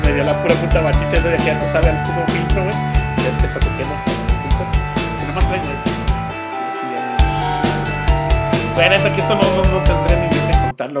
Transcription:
<<
  \new Staff \with { instrumentName = "Soft synth lead" } { \time 4/4 \key g \lydian \tempo 4 = 134 b'16. e''32 d''8 e''4 d''8 fis''8 fis''8 d''8 | fis''4. fis''4. r4 | r1 | r2. r8 g''8~ |
g''8 fis''4. e''2 | d''8 e''8 cis''8 d''4 e''4 g''8 | }
  \new Staff \with { instrumentName = "Clean electric guitar" } { \time 4/4 \key g \lydian <fis' a'>8 <g' b'>4 <fis' a'>8 <fis' b'>8 <fis' a'>8 <fis' a'>8 <d' fis'>8 | <fis' a'>8 <g' b'>4 <fis' a'>8 <fis' b'>8 <fis' a'>8 <fis' a'>8 <d' fis'>8 | <e' a'>8 <g' b'>4 <fis' a'>8 <g' b'>8 <fis' a'>8 <e' a'>8 <d' fis'>8 | <e' g'>8 <fis' a'>4 <g' b'>8 <e' a'>8 <e' g'>8 <e' g'>8 <fis' a'>8 |
<e' a'>8 <g' bes'>4 <fis' a'>8 <g' bes'>8 <fis' a'>8 <e' a'>8 <e' g'>8 | <e' a'>8 <g' bes'>4 <fis' a'>8 <g' bes'>8 <fis' a'>8 <e' a'>8 <e' g'>8 | }
  \new Staff \with { instrumentName = "Overdriven electric guitar" } { \time 4/4 \key g \lydian <d a b fis'>8 <a b fis'>8 <d a b fis'>8 <a b fis'>8 <d a b fis'>8 <a b fis'>8 <d a b fis'>8 <a b fis'>8 | <d a b fis'>8 <a b fis'>8 <d a b fis'>8 <a b fis'>8 <d a b fis'>8 <a b fis'>8 <d a b fis'>8 <a b fis'>8 | <a, e g cis' e'>8 <g cis' e'>8 <e g cis' e'>8 <g cis' e'>8 <a, e g cis' e'>8 <g cis' e'>8 <e g cis' e'>8 <g cis' e'>8 | <a, e g cis' e'>8 <g cis' e'>8 <e g cis' e'>8 <g cis' e'>8 <a, e g cis' e'>8 <g cis' e'>8 <e g cis' e'>8 <g cis' e'>8 |
<g bes d' e'>8 <bes d' e'>8 <g bes d' e'>8 <bes d' e'>8 <g bes d' e'>8 <bes d' e'>8 <g bes d' e'>8 <bes d' e'>8 | <g bes d' e'>8 <bes d' e'>8 <g bes d' e'>8 <bes d' e'>8 <g bes d' e'>8 <bes d' e'>8 <g bes d' e'>8 <bes d' e'>8 | }
  \new Staff \with { instrumentName = "Picked electric bass" } { \clef bass \time 4/4 \key g \lydian d,4 d,8 d,8 d,8 cis,8 d,8 cis,8 | d,4 d,8 d,8 d,8 cis,8 d,8 g,,8 | a,,4 a,,8 a,,8 a,,8 g,,8 a,,8 g,,8 | a,,4 a,,8 a,,8 r2 |
g,,4 g,,8 g,,8 g,,8 fis,,8 g,,8 fis,,8 | g,,4 g,,8 g,,8 g,,8 fis,,8 g,,8 fis,,8 | }
  \new DrumStaff \with { instrumentName = "Drums" } \drummode { \time 4/4 <hh bd>8 hh8 <hh sn>8 <hh bd>8 <hh bd>8 <hh bd>8 <hh sn>8 hho8 | <hh bd>8 hh8 <hh sn>8 <hh bd>8 hh8 <hh bd>8 <hh sn>8 <hho bd>8 | <hh bd>8 hh8 <hh sn>8 <hh bd>8 <hh bd>8 <hh bd>8 <hh sn>8 hho8 | <hh bd>8 hh8 <hh sn>8 <hh bd>8 r4 r4 |
<cymc bd>8 hh8 <hh sn>8 hh8 <hh bd>8 <hh bd>8 <hh sn>8 hh8 | hh8 hh8 <hh sn>8 <hh bd>8 <hh bd>8 <hh bd>8 <hh sn>8 <hh bd>8 | }
>>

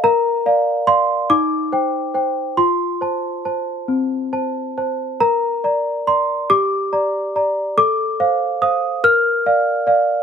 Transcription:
\new Staff \with { instrumentName = "Celesta" } { \time 6/8 \key bes \major \tempo 4. = 47 << { bes''4 c'''8 d'''4. | c'''4. r4. | bes''4 c'''8 d'''4. | d'''4 ees'''8 f'''4. | } \\ { bes'8 <d'' f''>8 <d'' f''>8 ees'8 <c'' g''>8 <c'' g''>8 | f'8 <c'' a''>8 <c'' a''>8 c'8 <c'' a''>8 <c'' a''>8 | bes'8 <d'' bes''>8 <d'' bes''>8 g'8 <d'' bes''>8 <d'' bes''>8 | a'8 <c'' f''>8 <c'' f''>8 bes'8 <d'' f''>8 <d'' f''>8 | } >> }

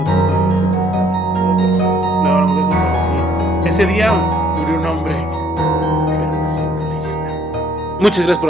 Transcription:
<<
  \new Staff \with { instrumentName = "Harp" } { \time 6/8 \key dis \phrygian \tempo 4. = 42 << { ais''2. | cis'''4. ais''4. | ais''2. | } \\ { dis''16 dis''16 ais'16 fis16 dis''16 ais''16 ais'16 ais''16 dis''16 ais''16 dis''16 ais''16 | r16 gis''16 cis''16 gis'16 cis''16 cis'''8 gis''16 cis''16 gis'16 cis''16 ais''16~ | ais''16 g''16 dis''16 g'16 dis''16 ais''16 g'16 ais''16 dis''16 ais''16 g''16 ais''16 | } >> }
  \new Staff \with { instrumentName = "Harp" } { \clef bass \time 6/8 \key dis \phrygian <fis,, fis,>8 ais8 fis8 ais8 fis4 | <e,, e,>8 cis'8 e8 e,8 cis'8 e8 | <dis,, dis,>8 dis'8 ais,8 dis'8 ais,4 | }
>>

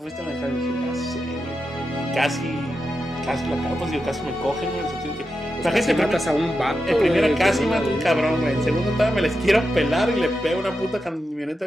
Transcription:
<<
  \new Staff \with { instrumentName = "Violin section" } { \time 6/8 \key e \major \tempo 4. = 44 e''8 cis''8 dis''8 e''8 e''8 cis''8 | dis''8 e''8 fis''8 fis''4. | e''4. e''4. | dis''4. dis''4. | }
  \new Staff \with { instrumentName = "Violin section" } { \time 6/8 \key e \major b'4. gis'4. | gis'4. fis'4. | gis'4. b'4.~ | b'4. b'4. | }
  \new Staff \with { instrumentName = "Viola section" } { \time 6/8 \key e \major b4. cis'4. | b4. a4. | gis4. cis'8 b8 a8 | b8 gis8 a8 b4. | }
  \new Staff \with { instrumentName = "Cello section" } { \clef bass \time 6/8 \key e \major e,2.~ | e,2. | e,2. | b,2. | }
  \new Staff \with { instrumentName = "Double bass section" } { \clef bass \time 6/8 \key e \major e,,2.~ | e,,2. | e,,2. | b,,2. | }
>>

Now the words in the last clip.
fuiste a manejar. Y dije, ya sé, güey. Y casi, casi la cago, pues digo, casi me cogen, güey, en el sentido que Pues Imagínate, primer- matas a un vato, en primera casi una mato un cabrón, güey. En segundo todavía me les quiero pelar y le pego una puta camioneta